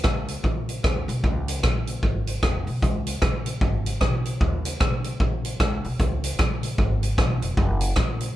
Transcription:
0.04 upright bass C#2, kick, cross-stick
0.28 closed hi-hat
0.44 upright bass A#1, kick
0.69 closed hi-hat
0.84 upright bass D#2, kick, cross-stick
1.08 upright bass B1, closed hi-hat
1.24 upright bass C#2, kick
1.48 closed hi-hat
1.63 upright bass A#1, kick, cross-stick
1.87 closed hi-hat
2.03 upright bass G#1, kick
2.27 closed hi-hat
2.43 upright bass F1, kick, cross-stick
2.67 upright bass B1, open hi-hat
2.82 upright bass C#2, kick, hi-hat pedal
3.07 closed hi-hat
3.22 upright bass A#1, kick, cross-stick
3.46 closed hi-hat
3.61 upright bass G#1, kick
3.86 closed hi-hat
4.01 upright bass B1, kick, cross-stick
4.25 closed hi-hat
4.41 upright bass D#2, kick
4.65 closed hi-hat
4.80 upright bass B1, kick, cross-stick
5.04 closed hi-hat
5.20 upright bass A#1, kick
5.45 closed hi-hat
5.60 upright bass C#2, kick, cross-stick
5.84 upright bass B1, open hi-hat
5.99 upright bass C#2, kick, hi-hat pedal
6.24 closed hi-hat
6.39 upright bass A#1, kick, cross-stick
6.63 closed hi-hat
6.78 upright bass G#1, kick
7.03 closed hi-hat
7.18 upright bass B1, kick, cross-stick
7.42 upright bass F1, closed hi-hat
7.57 upright bass F#1, kick
7.81 closed hi-hat
7.96 upright bass A#1, kick, cross-stick
8.20 closed hi-hat

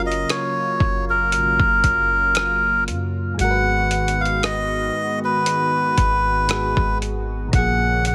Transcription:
Already playing: 808-style bass F#1, analog synth pad C#3 F#3 A#3 F4, synth keys F#3 C#4 F4 A#4
0.06 melodica D#5
0.12 closed hi-hat
0.29 melodica C#5, cross-stick, closed hi-hat
0.80 808-style bass F#1, kick
1.10 melodica A#4
1.32 808-style bass G#1, closed hi-hat
1.60 808-style bass F#1, kick
1.84 808-style bass F#1, kick, closed hi-hat
2.35 cross-stick, closed hi-hat
2.88 808-style bass F#2, closed hi-hat
3.34 synth keys G#2 G#3
3.39 808-style bass G#1, analog synth pad D#3 G#3 B3 F#4, synth keys F#4, melodica F#5, closed hi-hat
3.44 synth keys A#4
3.51 synth keys B4
3.91 closed hi-hat
4.08 closed hi-hat
4.21 melodica F5
4.25 closed hi-hat
4.43 melodica D#5, cross-stick, closed hi-hat
5.24 melodica B4
5.46 closed hi-hat
5.98 808-style bass G#1, kick, closed hi-hat
6.47 synth keys G#2 G#3 F#4, cross-stick, closed hi-hat
6.52 synth keys G#4
6.77 808-style bass G#1, kick
7.02 closed hi-hat
7.48 synth keys A#2 A#3
7.53 808-style bass A#1, analog synth pad C#3 F3 A#3 C#4, synth keys F3, melodica F#5, kick, closed hi-hat
7.58 synth keys G#4
8.05 melodica F#5, closed hi-hat

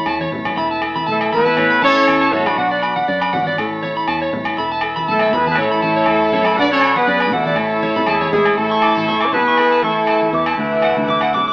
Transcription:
Already playing: nylon-string guitar A2 E4 A4, transistor combo organ C#5 A5 B5
0.06 fingered electric bass E2, clean electric guitar A5, high conga, low agogo
0.20 clean electric guitar C#5, high conga
0.32 fingered electric bass A1, nylon-string guitar E3, low conga
0.45 low conga, low agogo
0.56 fingered electric bass E1, nylon-string guitar E3 A3 E4, transistor combo organ E5 A5, clean electric guitar B5, muted nylon-string guitar stroke
0.71 clean electric guitar A5
0.82 nylon-string guitar A4, low agogo
0.96 clean electric guitar B5, high conga
1.07 fingered electric bass B1, horn section A3 A4, clean electric guitar A5
1.12 trumpet E4
1.21 clean electric guitar E5, low agogo
1.32 fingered electric bass G#1, nylon-string guitar A3, horn section B3 B4, clean electric guitar B5, high conga
1.36 trumpet E4
1.45 clean electric guitar A5, high conga
1.57 fingered electric bass A1, nylon-string guitar A2 A4, clean electric guitar C#5, transistor combo organ C#5 A5 B5, low agogo
1.70 clean electric guitar B5
1.82 horn section C#4 C#5, nylon-string guitar E4, trumpet A4, clean electric guitar A5, high conga
1.96 clean electric guitar C#5
2.08 fingered electric bass E2, low agogo
2.21 clean electric guitar A5
2.32 fingered electric bass A1, nylon-string guitar E3, horn section A3 A4, trumpet F#4, clean electric guitar C#5, low conga
2.46 horn section F#3 F#4, trumpet D4, clean electric guitar B5, low agogo
2.58 fingered electric bass B1, nylon-string guitar B2 D4, transistor combo organ D5 F#5, clean electric guitar F#5
2.71 clean electric guitar D5
2.83 nylon-string guitar D4, clean electric guitar B5, low agogo
2.96 clean electric guitar F#5, high conga
3.08 fingered electric bass F#2, clean electric guitar D5
3.21 clean electric guitar B5, low agogo
3.33 fingered electric bass G#1, nylon-string guitar F#3, clean electric guitar F#5, high conga, low conga
3.46 clean electric guitar D5, high conga
3.58 fingered electric bass A1, nylon-string guitar A2 A4, transistor combo organ C#5 A5, low agogo
3.83 nylon-string guitar E4, clean electric guitar C#5, high conga
3.97 clean electric guitar B5
4.08 fingered electric bass E2, clean electric guitar A5, low agogo
4.22 clean electric guitar C#5
4.33 fingered electric bass A1, nylon-string guitar E3, low conga
4.45 low agogo
4.57 fingered electric bass E1, nylon-string guitar E3 A4, transistor combo organ E5, clean electric guitar B5
4.72 clean electric guitar A5
4.81 nylon-string guitar A4, low agogo
4.96 clean electric guitar B5, high conga
5.08 fingered electric bass B1, horn section A3 A4, trumpet E4, clean electric guitar A5
5.19 clean electric guitar E5, low agogo
5.32 fingered electric bass E2, nylon-string guitar A3, horn section B3 B4, trumpet G#4, clean electric guitar B5, high conga, low conga
5.47 horn section B3 B4, trumpet G#4, clean electric guitar A5, high conga
5.55 fingered electric bass A1, nylon-string guitar A2 E4, transistor combo organ C#5, clean electric guitar C#5, low agogo
5.59 horn section A3 A4, trumpet E4
5.72 clean electric guitar B5
5.82 nylon-string guitar E4, clean electric guitar A5, high conga
5.96 clean electric guitar C#5
6.06 fingered electric bass E2, low agogo
6.32 fingered electric bass F#2, clean electric guitar C#5, low conga
6.45 clean electric guitar B5, low agogo
6.55 fingered electric bass B1, nylon-string guitar B2 F#4, horn section D4 D5, trumpet B4, transistor combo organ D5 F#5 B5, clean electric guitar F#5
6.71 horn section C#4 C#5, trumpet A4, clean electric guitar D5
6.81 clean electric guitar B5, low agogo
6.96 horn section B3 B4, trumpet G#4, clean electric guitar F#5, high conga
7.07 fingered electric bass F#2, nylon-string guitar C#3, clean electric guitar D5
7.20 clean electric guitar B5, low agogo
7.32 fingered electric bass B2, nylon-string guitar B2, horn section A3 A4, trumpet E4, clean electric guitar F#5, high conga, low conga
7.46 clean electric guitar D5, high conga
7.56 fingered electric bass A1, nylon-string guitar A2 E4, transistor combo organ C#5 A5 B5, low agogo
7.83 nylon-string guitar E4, clean electric guitar C#5, high conga
7.96 clean electric guitar B5, low conga
8.06 fingered electric bass E2, horn section G#3 G#4, trumpet E4, clean electric guitar A5, low agogo
8.21 clean electric guitar C#5, high conga
8.31 fingered electric bass A1, nylon-string guitar E3, horn section G#3 G#4, trumpet E4, low conga
8.45 low agogo
8.57 fingered electric bass A1, nylon-string guitar A2 C#4 E4, horn section A3 A4, trumpet E4, transistor combo organ E5 G#5 C#6, muted clean electric guitar stroke
8.71 clean electric guitar C#6
8.82 nylon-string guitar E4, clean electric guitar D6, low agogo
8.97 fingered electric bass A1, clean electric guitar A5, high conga
9.08 nylon-string guitar E4, clean electric guitar C#6, low conga
9.21 clean electric guitar D6, low agogo
9.25 horn section C#4 C#5, trumpet A4
9.33 nylon-string guitar E3, horn section B3 B4, trumpet G#4, clean electric guitar A5, low conga
9.48 clean electric guitar C#6
9.58 nylon-string guitar A4, low agogo
9.72 clean electric guitar A5
9.82 nylon-string guitar A2 E4, horn section A3 A4, trumpet E4, clean electric guitar C#6, high conga
10.07 nylon-string guitar B2, clean electric guitar A5, low agogo
10.22 high conga
10.32 fingered electric bass E2, nylon-string guitar C#3, horn section E3 E4, trumpet A3, clean electric guitar D6, low conga
10.46 clean electric guitar A5, low agogo
10.58 fingered electric bass D2, nylon-string guitar D3 A3, transistor combo organ E5 F#5 D6
10.82 nylon-string guitar A3, clean electric guitar F#5, low agogo
10.96 fingered electric bass D2, high conga
11.08 nylon-string guitar A3, clean electric guitar D6, low conga
11.21 clean electric guitar F#5, low agogo
11.34 nylon-string guitar F#3 A3, clean electric guitar D6, low conga
11.48 clean electric guitar D6

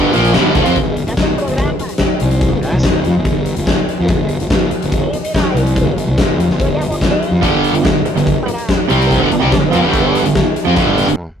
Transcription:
Already playing: fingered electric bass G1, overdriven electric guitar G2 D3 G3
0.14 fingered electric bass A#1, overdriven electric guitar A#2 F3 A#3, closed hi-hat
0.25 closed hi-hat
0.34 fingered electric bass G1, overdriven electric guitar G2 D3 G3, snare, closed hi-hat
0.55 fingered electric bass D2, overdriven electric guitar D3 A3, kick, closed hi-hat
0.66 fingered electric bass F2, overdriven electric guitar F3 C4, closed hi-hat
0.76 fingered electric bass G1, kick, closed hi-hat
0.97 closed hi-hat
1.07 fingered electric bass G1, closed hi-hat
1.17 fingered electric bass G1, kick, snare, closed hi-hat
1.38 muted fingered electric bass stroke, closed hi-hat
1.48 fingered electric bass G1, closed hi-hat
1.58 kick, closed hi-hat
1.79 muted fingered electric bass stroke, closed hi-hat
1.89 closed hi-hat
1.98 kick, snare, closed hi-hat
2.20 fingered electric bass C2, closed hi-hat
2.31 closed hi-hat
2.41 kick, closed hi-hat
2.51 fingered electric bass G1
2.63 fingered electric bass G1, closed hi-hat
2.73 fingered electric bass C2
2.83 fingered electric bass G1, kick, snare, closed hi-hat
3.04 fingered electric bass F2, closed hi-hat
3.17 fingered electric bass G1
3.25 kick, closed hi-hat
3.46 closed hi-hat
3.57 fingered electric bass G1, closed hi-hat
3.67 kick, snare, closed hi-hat
3.89 closed hi-hat
4.00 fingered electric bass F2
4.08 fingered electric bass G1, kick, closed hi-hat
4.29 closed hi-hat
4.40 fingered electric bass G1, closed hi-hat
4.50 fingered electric bass G1, kick, snare, closed hi-hat
4.71 muted fingered electric bass stroke, closed hi-hat
4.82 fingered electric bass G1, closed hi-hat
4.92 kick, closed hi-hat
5.13 muted fingered electric bass stroke, closed hi-hat
5.25 closed hi-hat
5.34 kick, snare, closed hi-hat
5.54 fingered electric bass C2, closed hi-hat
5.67 closed hi-hat
5.76 kick, closed hi-hat
5.85 fingered electric bass G1
5.96 fingered electric bass G1, closed hi-hat
6.07 fingered electric bass C2
6.18 fingered electric bass G1, kick, snare, closed hi-hat
6.37 fingered electric bass F2, closed hi-hat
6.48 fingered electric bass G1, snare
6.60 kick, closed hi-hat
6.81 closed hi-hat
6.90 fingered electric bass G1, closed hi-hat
7.01 kick, snare, closed hi-hat
7.23 closed hi-hat
7.31 fingered electric bass F2
7.43 fingered electric bass G1, overdriven electric guitar G2 D3 G3, kick, closed hi-hat
7.64 closed hi-hat
7.74 fingered electric bass G1, overdriven electric guitar G2 D3, closed hi-hat
7.85 fingered electric bass G1, overdriven electric guitar G2 D3, kick, snare, closed hi-hat
8.05 muted distorted electric guitar stroke, muted fingered electric bass stroke, muted overdriven electric guitar stroke, closed hi-hat
8.16 fingered electric bass G1, overdriven electric guitar G2 D3, snare, closed hi-hat
8.27 kick, closed hi-hat
8.46 muted distorted electric guitar stroke, muted overdriven electric guitar stroke, muted fingered electric bass stroke, closed hi-hat
8.58 closed hi-hat
8.69 kick, snare, closed hi-hat
8.90 fingered electric bass C2, overdriven electric guitar C3 G3 C4, closed hi-hat
9.02 closed hi-hat
9.11 kick, closed hi-hat
9.21 fingered electric bass G1, overdriven electric guitar G2 D3
9.32 fingered electric bass G1, overdriven electric guitar G2 D3, closed hi-hat
9.42 fingered electric bass C2, overdriven electric guitar C3 G3
9.52 fingered electric bass G1, overdriven electric guitar G2 D3, kick, snare, closed hi-hat
9.73 fingered electric bass F2, overdriven electric guitar F3 C4, closed hi-hat
9.80 fingered electric bass G1, distorted electric guitar G2 D3 G3
9.84 overdriven electric guitar G2 D3 G3
9.93 kick, closed hi-hat
10.15 closed hi-hat
10.26 fingered electric bass G1, overdriven electric guitar G2 D3, closed hi-hat
10.35 kick, snare, closed hi-hat
10.56 closed hi-hat
10.66 fingered electric bass F2, overdriven electric guitar F3 C4
10.76 fingered electric bass G1, overdriven electric guitar G2 D3 G3, kick, closed hi-hat
10.98 closed hi-hat
11.08 fingered electric bass G1, overdriven electric guitar G2 D3, closed hi-hat

